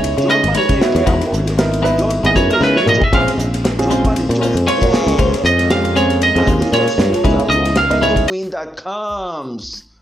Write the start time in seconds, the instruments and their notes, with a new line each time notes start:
Already playing: fretless electric bass C#2, grand piano B3 D#4 E4 G#4, lead electric guitar C#5
0.04 ride
0.17 fretless electric bass C#3, muted clean electric guitar stroke, ride
0.28 clean electric guitar G#3 D#4 E4 B4, lead electric guitar D#5, hi-hat pedal
0.43 fretless electric bass G#1, muted clean electric guitar stroke, ride
0.54 clean electric guitar G#3 D#4 E4 B4, lead electric guitar C#5, ride
0.69 fretless electric bass C#3, kick, ride
0.80 grand piano B3 D#4 E4 F#4, muted clean electric guitar stroke, muted fretless electric bass stroke, snare, hi-hat pedal
0.95 fretless electric bass E2, muted clean electric guitar stroke, snare, ride
1.06 fretless electric bass E2, clean electric guitar G#3 D#4 E4 B4, kick, ride
1.21 snare, ride
1.32 fretless electric bass G#1, muted clean electric guitar stroke, hi-hat pedal
1.47 snare, ride
1.58 grand piano B3 D#4 E4 A#4, muted clean electric guitar stroke, snare, ride
1.72 muted clean electric guitar stroke, ride
1.82 clean electric guitar G#3 D#4 E4 B4, grand piano B3 D#4 E4 B4, snare, hi-hat pedal
1.98 muted clean electric guitar stroke, ride
2.10 ride
2.23 fretless electric bass G#1, grand piano B3 D#4 E4 G#4, lead electric guitar D#5, muted clean electric guitar stroke, ride
2.35 fretless electric bass F#2, clean electric guitar G#3 D#4 E4 B4, lead electric guitar C#5, kick, hi-hat pedal
2.49 grand piano B3 D#4 E4 A#4, muted clean electric guitar stroke, ride
2.53 lead electric guitar A#4
2.61 fretless electric bass C#3, clean electric guitar G#3 D#4 E4 B4, lead electric guitar B4, snare
2.76 lead electric guitar C#5, snare
2.86 fretless electric bass A#2, lead electric guitar D#5, muted clean electric guitar stroke, hi-hat pedal, mid tom
3.01 lead electric guitar E5, muted clean electric guitar stroke, muted fretless electric bass stroke, kick
3.12 fretless electric bass A#1, ambient pad G#3 A#3, clean electric guitar G#3 C#4 F4 C5, grand piano C4 C#4 F4 G#4, lead electric guitar F5, kick, ride
3.28 snare, ride
3.38 fretless electric bass A#1, muted clean electric guitar stroke, hi-hat pedal
3.54 snare, ride
3.64 muted clean electric guitar stroke, snare, ride
3.79 grand piano C4 C#4 F4 G#4, muted clean electric guitar stroke, ride
3.90 clean electric guitar G#3 C#4 F4 C5, grand piano C4 C#4 F4 G#4, hi-hat pedal
4.04 muted clean electric guitar stroke, kick, ride
4.16 ride
4.29 fretless electric bass A#2, muted clean electric guitar stroke, ride
4.41 clean electric guitar G#3 C#4 F4 C5, hi-hat pedal
4.54 fretless electric bass F2, muted clean electric guitar stroke, ride
4.67 clean electric guitar G#3 C#4 F4 C5, lead electric guitar C#5, ride
4.82 fretless electric bass A#2, kick, ride
4.92 grand piano A#3 C#4 F4 G#4, muted fretless electric bass stroke, muted clean electric guitar stroke, snare, hi-hat pedal
5.06 fretless electric bass C#2, muted clean electric guitar stroke, snare, ride
5.18 fretless electric bass C#2, clean electric guitar G#3 C#4 F4 C5, kick, ride
5.34 snare, ride
5.44 fretless electric bass F2, lead electric guitar D#5, muted clean electric guitar stroke, hi-hat pedal
5.59 snare, ride
5.70 grand piano C4 C#4 F4 G4, lead electric guitar F5, muted clean electric guitar stroke, snare, ride
5.84 muted clean electric guitar stroke, ride
5.96 clean electric guitar G#3 C#4 F4 C5, grand piano C4 C#4 F4 G#4, lead electric guitar C#5, snare, hi-hat pedal
6.10 muted clean electric guitar stroke, snare, ride
6.22 lead electric guitar D#5, ride
6.35 fretless electric bass F2, grand piano C4 C#4 F4 G#4, muted clean electric guitar stroke, ride
6.47 fretless electric bass D#2, clean electric guitar G#3 C#4 F4 C5, kick, hi-hat pedal
6.61 grand piano A#3 C#4 F4 G#4, muted clean electric guitar stroke, ride
6.72 fretless electric bass A#2, clean electric guitar G#3 C#4 F4 C5, lead electric guitar C#5, ride
6.88 ride
6.98 fretless electric bass G2, muted clean electric guitar stroke, snare, hi-hat pedal
7.13 muted fretless electric bass stroke, muted clean electric guitar stroke, snare, ride
7.24 fretless electric bass C#2, ambient pad C#3 B3, clean electric guitar G#3 D#4 E4 B4, grand piano B3 D#4 E4 G#4, kick, ride
7.39 ride
7.49 fretless electric bass C#2, lead electric guitar D#5, muted clean electric guitar stroke, hi-hat pedal
7.65 snare, ride
7.75 lead electric guitar F5, muted clean electric guitar stroke, snare, ride
7.90 grand piano B3 D#4 E4 A#4, muted clean electric guitar stroke, ride
8.01 clean electric guitar G#3 D#4 E4 B4, grand piano B3 D#4 E4 G#4, lead electric guitar C#5, hi-hat pedal
8.16 kick, snare, ride